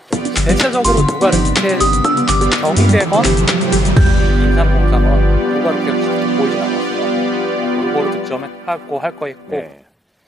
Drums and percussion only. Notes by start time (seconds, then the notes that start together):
0.13 kick, closed hi-hat, cabasa
0.25 closed hi-hat, cabasa
0.36 clap, open hi-hat, cabasa
0.49 closed hi-hat, cabasa
0.60 kick, clap, closed hi-hat, cabasa
0.73 closed hi-hat, cabasa
0.85 open hi-hat, cabasa
0.97 closed hi-hat, cabasa
1.09 kick, closed hi-hat, cabasa
1.21 closed hi-hat, cabasa
1.32 open hi-hat, cabasa
1.45 closed hi-hat, cabasa
1.56 kick, clap, closed hi-hat, cabasa
1.69 closed hi-hat, cabasa
1.80 open hi-hat, cabasa
1.93 closed hi-hat, cabasa
2.04 kick, closed hi-hat, cabasa
2.17 closed hi-hat, cabasa
2.28 clap, open hi-hat, cabasa
2.41 closed hi-hat, cabasa
2.52 kick, clap, closed hi-hat, cabasa
2.65 closed hi-hat, cabasa
2.77 open hi-hat, cabasa
2.89 closed hi-hat, cabasa
3.00 kick, closed hi-hat, cabasa
3.13 closed hi-hat, cabasa
3.24 clap, open hi-hat, cabasa
3.37 closed hi-hat, cabasa
3.48 kick, clap, closed hi-hat, cabasa
3.61 closed hi-hat, cabasa
3.72 open hi-hat, cabasa
3.85 closed hi-hat, cabasa
3.97 kick, floor tom, crash